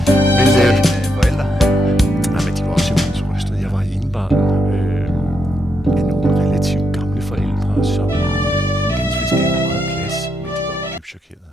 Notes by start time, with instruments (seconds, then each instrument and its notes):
0.07 fretless electric bass G1, grand piano G2 C4 D4 G4 D5, violin section G5, closed hi-hat
0.45 grand piano C4 D4 G4 D5, closed hi-hat
0.83 snare, closed hi-hat
1.04 closed hi-hat
1.23 fretless electric bass G1, kick, closed hi-hat
1.60 fretless electric bass G1, grand piano G2 B3 D4 G4 D5, kick, closed hi-hat
1.99 fretless electric bass A1, kick, closed hi-hat
2.37 fretless electric bass G1, snare
2.76 fretless electric bass F1, snare
2.97 snare
3.14 fretless electric bass G1
4.30 fretless electric bass G1, grand piano D3 G3 B3
5.07 fretless electric bass F1
5.84 fretless electric bass F1, grand piano D3 G3 B3
6.23 fretless electric bass G1, grand piano D3 G3 B3
7.37 fretless electric bass G1
7.76 grand piano D3 G3 B3
8.09 violin section E5
8.15 fretless electric bass F1, violin section D5
8.52 fretless electric bass G1
8.91 fretless electric bass B1, violin section E5
9.31 grand piano C2 C3 E3 G3 C4 C5
9.69 violin section F5
10.08 violin section E5
10.47 violin section D5
10.85 violin section E5
10.94 violin section F5